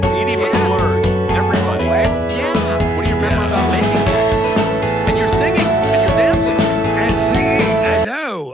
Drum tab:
CC |----------------|----------------|x---------------|----------------|
RD |----------------|----------------|--x-x-x-x-x-x-x-|x-x-x-x-x-x-x-x-|
HH |x-x-x-x-x-x-x-x-|x-x-x-x-x-x-----|--------------o-|p-------------o-|
SD |----o-------o---|----o-------oooo|----o-------o---|----o-------o---|
BD |o-----o-o-o-----|o-----o-o-o-----|o-o-----o-o-----|o-o-----o-o-----|